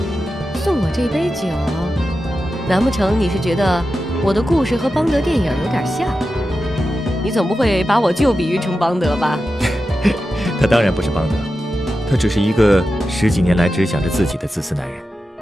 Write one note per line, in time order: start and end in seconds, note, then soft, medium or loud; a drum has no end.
0.00 0.20 D2 loud
0.00 0.78 D3 medium
0.00 0.29 G3 medium
0.00 0.78 G3 medium
0.00 0.26 A3 medium
0.00 0.78 A3 medium
0.00 0.54 G4 medium
0.00 0.78 G4 medium
0.00 0.25 A4 medium
0.00 9.00 A4 medium
0.00 4.47 G5 medium
0.00 1.95 D6 medium
0.13 closed hi-hat soft
0.26 0.82 A3 medium
0.26 0.55 D5 medium
0.26 closed hi-hat medium
0.26 tambourine soft
0.40 0.51 D3 medium
0.40 closed hi-hat medium
0.54 0.76 D2 medium
0.54 1.39 G4 medium
0.54 1.08 D5 medium
0.54 snare loud
0.54 closed hi-hat medium
0.54 tambourine medium
0.69 closed hi-hat soft
0.83 1.04 D2 medium
0.83 2.28 A3 medium
0.83 kick medium
0.83 closed hi-hat medium
0.83 tambourine soft
0.97 1.09 D4 medium
0.97 1.09 A4 medium
0.97 closed hi-hat soft
1.11 1.32 D3 loud
1.11 1.66 D4 medium
1.11 1.69 E5 loud
1.11 closed hi-hat medium
1.11 tambourine soft
1.25 1.38 D4 medium
1.25 1.37 A4 medium
1.25 closed hi-hat soft
1.39 2.25 G4 medium
1.39 closed hi-hat medium
1.39 tambourine soft
1.53 1.64 D2 medium
1.53 closed hi-hat medium
1.67 2.02 D4 medium
1.67 1.92 D4 medium
1.67 1.92 A4 loud
1.67 1.95 D5 loud
1.67 snare loud
1.67 closed hi-hat medium
1.67 tambourine medium
1.82 1.93 D2 medium
1.82 closed hi-hat soft
1.96 2.07 C2 medium
1.96 2.87 E3 medium
1.96 2.23 E3 medium
1.96 2.87 A3 medium
1.96 2.87 C4 medium
1.96 2.87 G4 medium
1.96 3.11 C5 loud
1.96 4.48 C6 medium
1.96 kick loud
1.96 open hi-hat medium
1.96 tambourine soft
2.10 2.21 C#2 medium
2.10 closed hi-hat soft
2.24 2.46 C2 loud
2.24 4.51 E3 medium
2.24 2.80 G4 medium
2.24 closed hi-hat medium
2.38 closed hi-hat soft
2.52 3.09 A3 medium
2.52 closed hi-hat medium
2.52 tambourine soft
2.67 2.78 C3 medium
2.67 closed hi-hat medium
2.81 3.02 C2 medium
2.81 3.65 G4 medium
2.81 snare loud
2.81 closed hi-hat medium
2.81 tambourine medium
2.95 closed hi-hat soft
3.09 3.31 C2 medium
3.09 4.23 A3 medium
3.09 4.20 A4 medium
3.09 kick medium
3.09 closed hi-hat medium
3.09 tambourine soft
3.23 3.36 C4 medium
3.23 3.36 E4 medium
3.23 3.36 G4 medium
3.23 closed hi-hat soft
3.37 3.59 C3 loud
3.37 3.93 C4 medium
3.37 closed hi-hat medium
3.37 tambourine soft
3.51 3.64 C4 medium
3.51 3.64 E4 medium
3.51 3.64 G4 loud
3.51 closed hi-hat soft
3.66 4.51 G4 medium
3.66 kick medium
3.66 closed hi-hat medium
3.66 tambourine soft
3.80 3.91 C2 medium
3.80 closed hi-hat medium
3.94 4.19 C4 loud
3.94 4.57 C4 medium
3.94 4.19 E4 loud
3.94 4.19 G4 loud
3.94 snare loud
3.94 closed hi-hat medium
3.94 tambourine medium
4.08 4.19 E2 medium
4.08 closed hi-hat medium
4.22 4.33 C#2 medium
4.22 4.43 E3 medium
4.22 4.43 A3 medium
4.22 4.80 A3 medium
4.22 4.43 C4 medium
4.22 4.43 G4 medium
4.22 kick medium
4.22 open hi-hat medium
4.22 tambourine soft
4.37 4.47 C2 medium
4.37 closed hi-hat soft
4.50 4.72 B1 loud
4.50 5.30 D#3 medium
4.50 6.78 F#3 medium
4.50 5.30 A3 medium
4.50 5.31 B3 medium
4.50 5.31 F#4 medium
4.50 5.08 F#4 medium
4.50 4.79 A4 medium
4.50 9.00 D#5 medium
4.50 9.00 B5 medium
4.50 kick loud
4.50 closed hi-hat medium
4.50 tambourine soft
4.65 closed hi-hat soft
4.79 5.36 A3 medium
4.79 4.88 D#5 medium
4.79 closed hi-hat medium
4.79 tambourine medium
4.93 5.04 B2 medium
4.93 closed hi-hat medium
5.07 5.29 B1 medium
5.07 5.93 F#4 medium
5.07 5.67 D#5 medium
5.07 snare loud
5.07 closed hi-hat medium
5.07 tambourine medium
5.22 closed hi-hat soft
5.35 5.57 B1 medium
5.35 6.49 A3 medium
5.35 kick medium
5.35 closed hi-hat medium
5.35 tambourine soft
5.50 5.62 B3 medium
5.50 5.62 D#4 medium
5.50 5.62 F#4 medium
5.50 closed hi-hat soft
5.64 5.86 B2 medium
5.64 6.20 D#4 medium
5.64 6.24 F#5 loud
5.64 closed hi-hat medium
5.64 tambourine soft
5.78 5.91 B3 medium
5.78 5.91 D#4 medium
5.78 5.91 F#4 loud
5.78 closed hi-hat soft
5.93 6.78 F#4 medium
5.93 closed hi-hat medium
5.93 tambourine soft
6.07 6.17 B1 medium
6.07 closed hi-hat medium
6.21 6.78 D#4 medium
6.21 6.45 D#4 loud
6.21 6.45 F#4 medium
6.21 6.45 A4 loud
6.21 6.51 B4 loud
6.21 snare loud
6.21 closed hi-hat medium
6.21 tambourine medium
6.35 6.46 B1 medium
6.35 closed hi-hat medium
6.49 6.60 C#2 medium
6.49 6.69 D#3 medium
6.49 6.69 A3 medium
6.49 7.48 A3 medium
6.49 6.70 B3 medium
6.49 6.70 A4 medium
6.49 7.63 D#5 loud
6.49 open hi-hat medium
6.49 tambourine soft
6.64 6.74 C2 medium
6.64 closed hi-hat soft
6.77 6.97 B1 loud
6.77 6.97 D#3 medium
6.77 6.97 F#3 loud
6.77 6.97 A3 loud
6.77 6.97 B3 medium
6.77 6.97 D#4 loud
6.77 6.97 F#4 loud
6.77 6.98 F#4 loud
6.77 6.98 F#4 medium
6.77 6.97 A4 loud
6.77 kick loud
6.77 snare loud
6.77 crash medium
7.06 7.25 B1 loud
7.06 7.25 D#3 loud
7.06 7.25 A3 loud
7.06 7.25 B3 loud
7.06 7.25 D#4 loud
7.06 7.25 F#4 loud
7.06 7.26 F#4 medium
7.06 7.25 A4 loud
7.06 kick loud
7.06 snare loud
7.62 7.82 B1 loud
7.62 7.82 D#3 medium
7.62 7.82 A3 medium
7.62 7.82 B3 medium
7.62 7.82 D#4 loud
7.62 7.82 F#4 loud
7.62 7.82 F#4 medium
7.62 7.82 A4 loud
7.62 8.73 D#5 medium
7.62 kick loud
7.62 snare loud
8.19 8.39 B1 loud
8.19 8.38 D#3 loud
8.19 8.38 A3 loud
8.19 8.39 B3 loud
8.19 8.38 D#4 loud
8.19 8.39 F#4 loud
8.19 8.38 A4 loud
8.19 kick loud
8.19 snare loud
8.19 crash medium
9.03 9.15 B1 loud
9.03 9.83 D3 medium
9.03 9.83 A3 medium
9.03 10.17 A3 medium
9.03 9.83 B3 medium
9.03 9.84 F#4 medium
9.03 13.25 A4 medium
9.03 9.86 B4 loud
9.03 13.25 D5 medium
9.03 11.29 B5 medium
9.03 kick loud
9.03 closed hi-hat medium
9.03 crash loud
9.19 closed hi-hat medium
9.32 9.47 C4 medium
9.32 closed hi-hat medium
9.32 tambourine medium
9.46 9.57 D2 medium
9.46 9.88 D4 medium
9.46 closed hi-hat medium
9.60 9.82 B1 medium
9.60 10.44 F#4 medium
9.60 snare loud
9.60 closed hi-hat medium
9.60 tambourine medium
9.75 closed hi-hat soft
9.88 10.10 B1 medium
9.88 10.72 D4 medium
9.88 10.18 D5 loud
9.88 kick medium
9.88 closed hi-hat medium
9.88 tambourine medium
10.03 closed hi-hat medium
10.17 11.02 A3 medium
10.17 10.47 D5 loud
10.17 closed hi-hat loud
10.17 tambourine soft
10.31 10.42 A1 loud
10.31 closed hi-hat medium
10.45 10.85 D3 medium
10.45 10.85 A3 medium
10.45 10.85 B3 medium
10.45 11.86 F#4 medium
10.45 10.86 F#4 medium
10.45 10.76 B4 medium
10.45 closed hi-hat medium
10.45 tambourine soft
10.59 10.70 B1 medium
10.59 closed hi-hat medium
10.73 11.57 D4 medium
10.73 11.28 A4 medium
10.73 snare loud
10.73 closed hi-hat loud
10.73 tambourine medium
10.88 10.99 A1 loud
10.88 closed hi-hat medium
11.02 11.13 C#2 medium
11.02 11.22 D3 medium
11.02 11.30 A3 medium
11.02 11.22 A3 medium
11.02 11.22 B3 medium
11.02 11.23 F#4 medium
11.02 open hi-hat medium
11.02 tambourine soft
11.16 11.27 C2 medium
11.16 closed hi-hat soft
11.30 11.41 B1 loud
11.30 12.10 D3 medium
11.30 12.43 A3 medium
11.30 12.10 A3 medium
11.30 12.10 B3 medium
11.30 12.10 F#4 medium
11.30 12.97 A4 medium
11.30 13.27 A5 medium
11.30 kick loud
11.30 closed hi-hat medium
11.30 tambourine soft
11.45 closed hi-hat medium
11.59 12.14 D4 medium
11.59 closed hi-hat medium
11.59 tambourine medium
11.73 11.83 B1 medium
11.73 closed hi-hat medium
11.87 12.08 A1 medium
11.87 12.71 F#4 medium
11.87 snare loud
11.87 closed hi-hat medium
11.87 tambourine medium
12.02 closed hi-hat soft
12.15 12.37 B1 loud
12.15 12.99 D4 medium
12.15 kick medium
12.15 closed hi-hat medium
12.15 tambourine soft
12.30 closed hi-hat medium
12.44 14.16 A3 medium
12.44 closed hi-hat medium
12.44 tambourine soft
12.58 12.68 A1 medium
12.58 closed hi-hat medium
12.72 13.12 D3 medium
12.72 13.12 A3 medium
12.72 13.12 B3 medium
12.72 13.34 F#4 medium
12.72 13.12 F#4 loud
12.72 kick medium
12.72 closed hi-hat medium
12.72 tambourine soft
12.86 12.97 B1 medium
12.86 closed hi-hat medium
13.00 13.21 B1 loud
13.00 13.34 D4 medium
13.00 snare loud
13.00 closed hi-hat loud
13.00 tambourine medium
13.15 closed hi-hat medium
13.28 13.61 A1 loud
13.28 14.19 E3 medium
13.28 13.57 E3 medium
13.28 14.19 A3 medium
13.28 14.20 C4 medium
13.28 14.20 G4 loud
13.28 14.32 A4 medium
13.28 14.32 G5 medium
13.28 14.32 C6 medium
13.28 kick loud
13.28 open hi-hat medium
13.28 tambourine soft
13.43 closed hi-hat soft
13.57 14.32 E3 medium
13.57 14.17 C5 loud
13.57 closed hi-hat medium
13.72 closed hi-hat soft
13.85 14.32 C4 medium
13.85 closed hi-hat medium
13.85 tambourine medium
13.99 14.10 A1 medium
13.99 closed hi-hat medium
14.13 14.32 B1 medium
14.13 14.32 G4 medium
14.13 14.32 B4 loud
14.13 snare loud
14.13 closed hi-hat medium
14.13 tambourine medium
14.29 closed hi-hat soft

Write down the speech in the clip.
送我这杯酒，难不成你是觉得我的故事和邦德电影有点像？你总不会把我就比喻成邦德吧？他当然不是邦德，他只是一个十几年来只想着自己的自私男人。